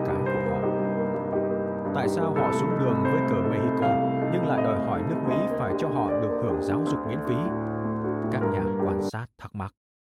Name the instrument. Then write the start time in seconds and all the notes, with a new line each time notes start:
grand piano
Already playing: C2 A#3 D#4 G4 D#5
0.11 G2
0.26 C5
0.45 A#3
0.62 D#4 G4
0.79 G2
0.97 A#3
1.14 G2
1.32 D#4 G4
1.50 A#3
1.85 G2
2.02 D#4 G4
2.20 A#3
2.36 C2 A4
2.54 A3
2.71 D#4 A4
2.88 C3
3.05 C5
3.24 A3
3.44 D#4 A4
3.63 C3
3.82 C2 F5
4.03 A3
4.21 D#4 A4
4.40 C3
4.58 D#5
4.77 A3
4.95 D#4 A4
5.13 C3
5.25 D2
5.31 D#5
5.50 A#3
5.69 D4 G4
5.90 D3
6.08 D5
6.29 A#3
6.48 D4 G4
6.68 D3
6.86 D2
7.06 A3
7.25 D4 F#4
7.45 A2
7.84 A3
8.04 D4 F#4
8.23 A2
8.41 G2 A#4
8.61 A#3
8.79 D4 G4
8.98 D3